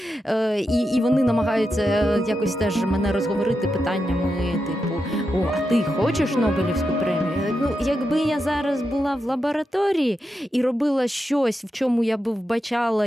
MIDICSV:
0, 0, Header, 1, 5, 480
1, 0, Start_track
1, 0, Key_signature, -6, "minor"
1, 0, Tempo, 594059
1, 543, Time_signature, 4, 2, 24, 8
1, 9893, End_track
2, 0, Start_track
2, 0, Title_t, "Analog synth lead"
2, 0, Program_c, 0, 81
2, 544, Note_on_c, 0, 75, 114
2, 1261, Note_on_c, 0, 71, 93
2, 1273, Note_off_c, 0, 75, 0
2, 1502, Note_on_c, 0, 70, 95
2, 1514, Note_off_c, 0, 71, 0
2, 1977, Note_off_c, 0, 70, 0
2, 1982, Note_on_c, 0, 70, 89
2, 2462, Note_on_c, 0, 71, 97
2, 2474, Note_off_c, 0, 70, 0
2, 2942, Note_on_c, 0, 73, 85
2, 2955, Note_off_c, 0, 71, 0
2, 3423, Note_off_c, 0, 73, 0
2, 4382, Note_on_c, 0, 75, 114
2, 4830, Note_off_c, 0, 75, 0
2, 5108, Note_on_c, 0, 71, 89
2, 5225, Note_on_c, 0, 73, 95
2, 5237, Note_off_c, 0, 71, 0
2, 5345, Note_on_c, 0, 75, 112
2, 5357, Note_off_c, 0, 73, 0
2, 6303, Note_on_c, 0, 74, 109
2, 6315, Note_off_c, 0, 75, 0
2, 7983, Note_off_c, 0, 74, 0
2, 9893, End_track
3, 0, Start_track
3, 0, Title_t, "Synth arpeggio sound"
3, 0, Program_c, 1, 84
3, 544, Note_on_c, 1, 61, 94
3, 658, Note_off_c, 1, 61, 0
3, 663, Note_on_c, 1, 66, 71
3, 763, Note_off_c, 1, 66, 0
3, 784, Note_on_c, 1, 61, 94
3, 883, Note_off_c, 1, 61, 0
3, 904, Note_on_c, 1, 61, 95
3, 1017, Note_off_c, 1, 61, 0
3, 1024, Note_on_c, 1, 66, 76
3, 1123, Note_off_c, 1, 66, 0
3, 1144, Note_on_c, 1, 61, 95
3, 1243, Note_off_c, 1, 61, 0
3, 1264, Note_on_c, 1, 61, 95
3, 1377, Note_off_c, 1, 61, 0
3, 1385, Note_on_c, 1, 66, 72
3, 1484, Note_off_c, 1, 66, 0
3, 1504, Note_on_c, 1, 61, 94
3, 1603, Note_off_c, 1, 61, 0
3, 1624, Note_on_c, 1, 61, 94
3, 1737, Note_off_c, 1, 61, 0
3, 1744, Note_on_c, 1, 66, 73
3, 1843, Note_off_c, 1, 66, 0
3, 1863, Note_on_c, 1, 61, 96
3, 1963, Note_off_c, 1, 61, 0
3, 1984, Note_on_c, 1, 61, 90
3, 2097, Note_off_c, 1, 61, 0
3, 2104, Note_on_c, 1, 66, 72
3, 2203, Note_off_c, 1, 66, 0
3, 2223, Note_on_c, 1, 61, 93
3, 2323, Note_off_c, 1, 61, 0
3, 2343, Note_on_c, 1, 61, 96
3, 2457, Note_off_c, 1, 61, 0
3, 2464, Note_on_c, 1, 68, 79
3, 2563, Note_off_c, 1, 68, 0
3, 2583, Note_on_c, 1, 61, 95
3, 2683, Note_off_c, 1, 61, 0
3, 2703, Note_on_c, 1, 61, 95
3, 2817, Note_off_c, 1, 61, 0
3, 2822, Note_on_c, 1, 68, 72
3, 2922, Note_off_c, 1, 68, 0
3, 2942, Note_on_c, 1, 61, 92
3, 3042, Note_off_c, 1, 61, 0
3, 3063, Note_on_c, 1, 61, 96
3, 3177, Note_off_c, 1, 61, 0
3, 3183, Note_on_c, 1, 68, 72
3, 3283, Note_off_c, 1, 68, 0
3, 3302, Note_on_c, 1, 61, 98
3, 3402, Note_off_c, 1, 61, 0
3, 3422, Note_on_c, 1, 61, 96
3, 3537, Note_off_c, 1, 61, 0
3, 3544, Note_on_c, 1, 68, 72
3, 3643, Note_off_c, 1, 68, 0
3, 3662, Note_on_c, 1, 61, 95
3, 3762, Note_off_c, 1, 61, 0
3, 3784, Note_on_c, 1, 61, 96
3, 3897, Note_off_c, 1, 61, 0
3, 3904, Note_on_c, 1, 68, 75
3, 4003, Note_off_c, 1, 68, 0
3, 4024, Note_on_c, 1, 61, 97
3, 4123, Note_off_c, 1, 61, 0
3, 4144, Note_on_c, 1, 61, 93
3, 4257, Note_off_c, 1, 61, 0
3, 4264, Note_on_c, 1, 68, 70
3, 4364, Note_off_c, 1, 68, 0
3, 4385, Note_on_c, 1, 61, 97
3, 4484, Note_off_c, 1, 61, 0
3, 4504, Note_on_c, 1, 61, 92
3, 4617, Note_off_c, 1, 61, 0
3, 4624, Note_on_c, 1, 66, 74
3, 4723, Note_off_c, 1, 66, 0
3, 4745, Note_on_c, 1, 61, 95
3, 4844, Note_off_c, 1, 61, 0
3, 4864, Note_on_c, 1, 61, 96
3, 4977, Note_off_c, 1, 61, 0
3, 4984, Note_on_c, 1, 66, 74
3, 5083, Note_off_c, 1, 66, 0
3, 5103, Note_on_c, 1, 61, 98
3, 5203, Note_off_c, 1, 61, 0
3, 5223, Note_on_c, 1, 61, 99
3, 5337, Note_off_c, 1, 61, 0
3, 5342, Note_on_c, 1, 66, 79
3, 5442, Note_off_c, 1, 66, 0
3, 5461, Note_on_c, 1, 61, 94
3, 5562, Note_off_c, 1, 61, 0
3, 5583, Note_on_c, 1, 61, 98
3, 5697, Note_off_c, 1, 61, 0
3, 5703, Note_on_c, 1, 66, 72
3, 5803, Note_off_c, 1, 66, 0
3, 5822, Note_on_c, 1, 61, 99
3, 5922, Note_off_c, 1, 61, 0
3, 5943, Note_on_c, 1, 61, 100
3, 6057, Note_off_c, 1, 61, 0
3, 6063, Note_on_c, 1, 66, 71
3, 6163, Note_off_c, 1, 66, 0
3, 6182, Note_on_c, 1, 61, 96
3, 6282, Note_off_c, 1, 61, 0
3, 6302, Note_on_c, 1, 62, 100
3, 6417, Note_off_c, 1, 62, 0
3, 6423, Note_on_c, 1, 68, 70
3, 6523, Note_off_c, 1, 68, 0
3, 6542, Note_on_c, 1, 62, 98
3, 6642, Note_off_c, 1, 62, 0
3, 6662, Note_on_c, 1, 62, 95
3, 6776, Note_off_c, 1, 62, 0
3, 6782, Note_on_c, 1, 68, 80
3, 6882, Note_off_c, 1, 68, 0
3, 6903, Note_on_c, 1, 62, 99
3, 7003, Note_off_c, 1, 62, 0
3, 7024, Note_on_c, 1, 62, 98
3, 7137, Note_off_c, 1, 62, 0
3, 7143, Note_on_c, 1, 68, 75
3, 7243, Note_off_c, 1, 68, 0
3, 7264, Note_on_c, 1, 62, 97
3, 7363, Note_off_c, 1, 62, 0
3, 7384, Note_on_c, 1, 62, 96
3, 7498, Note_off_c, 1, 62, 0
3, 7506, Note_on_c, 1, 62, 74
3, 7604, Note_off_c, 1, 62, 0
3, 7625, Note_on_c, 1, 74, 70
3, 7724, Note_off_c, 1, 74, 0
3, 7744, Note_on_c, 1, 62, 80
3, 7858, Note_off_c, 1, 62, 0
3, 7864, Note_on_c, 1, 65, 74
3, 7963, Note_off_c, 1, 65, 0
3, 7984, Note_on_c, 1, 62, 71
3, 8043, Note_off_c, 1, 62, 0
3, 8105, Note_on_c, 1, 68, 76
3, 8204, Note_off_c, 1, 68, 0
3, 9893, End_track
4, 0, Start_track
4, 0, Title_t, "String machine"
4, 0, Program_c, 2, 50
4, 543, Note_on_c, 2, 51, 64
4, 646, Note_on_c, 2, 46, 75
4, 747, Note_on_c, 2, 61, 81
4, 1105, Note_on_c, 2, 73, 73
4, 1378, Note_on_c, 2, 66, 72
4, 2461, Note_on_c, 2, 53, 78
4, 2462, Note_off_c, 2, 66, 0
4, 2463, Note_off_c, 2, 51, 0
4, 2553, Note_on_c, 2, 68, 79
4, 2725, Note_on_c, 2, 56, 67
4, 3231, Note_off_c, 2, 46, 0
4, 4381, Note_off_c, 2, 56, 0
4, 4382, Note_off_c, 2, 53, 0
4, 4383, Note_on_c, 2, 51, 72
4, 4542, Note_on_c, 2, 66, 77
4, 4574, Note_on_c, 2, 58, 68
4, 5150, Note_off_c, 2, 68, 0
4, 6302, Note_off_c, 2, 73, 0
4, 6303, Note_off_c, 2, 51, 0
4, 6303, Note_off_c, 2, 61, 0
4, 6303, Note_on_c, 2, 53, 84
4, 6304, Note_off_c, 2, 66, 0
4, 6566, Note_on_c, 2, 62, 70
4, 6581, Note_on_c, 2, 68, 88
4, 6750, Note_on_c, 2, 74, 88
4, 8222, Note_off_c, 2, 68, 0
4, 8222, Note_off_c, 2, 74, 0
4, 8223, Note_off_c, 2, 53, 0
4, 8223, Note_off_c, 2, 62, 0
4, 8224, Note_off_c, 2, 58, 0
4, 9893, End_track
5, 0, Start_track
5, 0, Title_t, "Analog synth bass"
5, 0, Program_c, 3, 38
5, 543, Note_on_c, 3, 39, 80
5, 614, Note_off_c, 3, 39, 0
5, 782, Note_on_c, 3, 58, 72
5, 853, Note_off_c, 3, 58, 0
5, 904, Note_on_c, 3, 51, 71
5, 946, Note_off_c, 3, 51, 0
5, 1023, Note_on_c, 3, 46, 91
5, 1129, Note_off_c, 3, 46, 0
5, 1144, Note_on_c, 3, 42, 70
5, 1186, Note_off_c, 3, 42, 0
5, 1385, Note_on_c, 3, 39, 90
5, 1455, Note_off_c, 3, 39, 0
5, 1503, Note_on_c, 3, 44, 78
5, 1574, Note_off_c, 3, 44, 0
5, 1624, Note_on_c, 3, 39, 92
5, 1729, Note_off_c, 3, 39, 0
5, 1743, Note_on_c, 3, 58, 71
5, 1814, Note_off_c, 3, 58, 0
5, 1984, Note_on_c, 3, 54, 98
5, 2026, Note_off_c, 3, 54, 0
5, 2104, Note_on_c, 3, 42, 73
5, 2146, Note_off_c, 3, 42, 0
5, 2224, Note_on_c, 3, 58, 95
5, 2330, Note_off_c, 3, 58, 0
5, 2343, Note_on_c, 3, 39, 93
5, 2414, Note_off_c, 3, 39, 0
5, 2463, Note_on_c, 3, 37, 81
5, 2534, Note_off_c, 3, 37, 0
5, 2705, Note_on_c, 3, 56, 70
5, 2775, Note_off_c, 3, 56, 0
5, 2824, Note_on_c, 3, 49, 71
5, 2866, Note_off_c, 3, 49, 0
5, 2943, Note_on_c, 3, 44, 96
5, 3049, Note_off_c, 3, 44, 0
5, 3064, Note_on_c, 3, 41, 73
5, 3106, Note_off_c, 3, 41, 0
5, 3303, Note_on_c, 3, 37, 92
5, 3374, Note_off_c, 3, 37, 0
5, 3423, Note_on_c, 3, 41, 74
5, 3493, Note_off_c, 3, 41, 0
5, 3542, Note_on_c, 3, 37, 92
5, 3649, Note_off_c, 3, 37, 0
5, 3662, Note_on_c, 3, 56, 72
5, 3733, Note_off_c, 3, 56, 0
5, 3902, Note_on_c, 3, 53, 101
5, 3945, Note_off_c, 3, 53, 0
5, 4022, Note_on_c, 3, 41, 76
5, 4065, Note_off_c, 3, 41, 0
5, 4141, Note_on_c, 3, 56, 96
5, 4248, Note_off_c, 3, 56, 0
5, 4261, Note_on_c, 3, 37, 92
5, 4333, Note_off_c, 3, 37, 0
5, 4381, Note_on_c, 3, 39, 81
5, 4453, Note_off_c, 3, 39, 0
5, 4623, Note_on_c, 3, 58, 74
5, 4694, Note_off_c, 3, 58, 0
5, 4740, Note_on_c, 3, 51, 73
5, 4784, Note_off_c, 3, 51, 0
5, 4860, Note_on_c, 3, 46, 99
5, 4967, Note_off_c, 3, 46, 0
5, 4980, Note_on_c, 3, 42, 73
5, 5024, Note_off_c, 3, 42, 0
5, 5220, Note_on_c, 3, 39, 94
5, 5292, Note_off_c, 3, 39, 0
5, 5340, Note_on_c, 3, 44, 76
5, 5412, Note_off_c, 3, 44, 0
5, 5460, Note_on_c, 3, 39, 97
5, 5568, Note_off_c, 3, 39, 0
5, 5579, Note_on_c, 3, 58, 70
5, 5651, Note_off_c, 3, 58, 0
5, 5819, Note_on_c, 3, 54, 101
5, 5864, Note_off_c, 3, 54, 0
5, 5940, Note_on_c, 3, 42, 71
5, 5984, Note_off_c, 3, 42, 0
5, 6060, Note_on_c, 3, 58, 99
5, 6168, Note_off_c, 3, 58, 0
5, 6179, Note_on_c, 3, 39, 91
5, 6252, Note_off_c, 3, 39, 0
5, 6299, Note_on_c, 3, 34, 78
5, 6372, Note_off_c, 3, 34, 0
5, 6540, Note_on_c, 3, 53, 72
5, 6612, Note_off_c, 3, 53, 0
5, 6661, Note_on_c, 3, 46, 73
5, 6704, Note_off_c, 3, 46, 0
5, 6779, Note_on_c, 3, 41, 98
5, 6887, Note_off_c, 3, 41, 0
5, 6899, Note_on_c, 3, 38, 74
5, 6943, Note_off_c, 3, 38, 0
5, 7139, Note_on_c, 3, 34, 92
5, 7212, Note_off_c, 3, 34, 0
5, 7258, Note_on_c, 3, 38, 75
5, 7331, Note_off_c, 3, 38, 0
5, 7379, Note_on_c, 3, 34, 93
5, 7487, Note_off_c, 3, 34, 0
5, 7499, Note_on_c, 3, 50, 71
5, 7543, Note_off_c, 3, 50, 0
5, 7619, Note_on_c, 3, 41, 75
5, 7692, Note_off_c, 3, 41, 0
5, 7739, Note_on_c, 3, 46, 83
5, 7812, Note_off_c, 3, 46, 0
5, 7860, Note_on_c, 3, 38, 98
5, 7967, Note_off_c, 3, 38, 0
5, 7979, Note_on_c, 3, 41, 74
5, 8052, Note_off_c, 3, 41, 0
5, 8100, Note_on_c, 3, 44, 73
5, 8208, Note_off_c, 3, 44, 0
5, 9893, End_track
0, 0, End_of_file